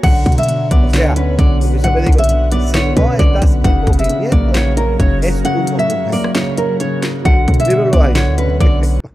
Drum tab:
CC |x-------------------------------|--------------------------------|--------------------------------|--------------------------------|
HH |x---xxxxx---x---x---x---x---o---|x---xxxxx---x---x---x---x---x---|x---xxxxx---x---x---x---x---o---|x---x-x-x---o---x---x---x---x---|
CP |----------------x---------------|----------------x---------------|----------------x---------------|----------------x-----------x---|
SD |----------------o---------------|----------------o---------------|----------------o---------------|--------------r-o-----------o---|
BD |o---o-------o-----------o-------|----o---------------o---o---o---|o---o-------o-----------o-------|--------------------------------|

CC |--------------------------------|
HH |x---xxxxx---x---x---x---x---o---|
CP |----------------x---------------|
SD |----------------o---------------|
BD |o---o-------o-----------o-------|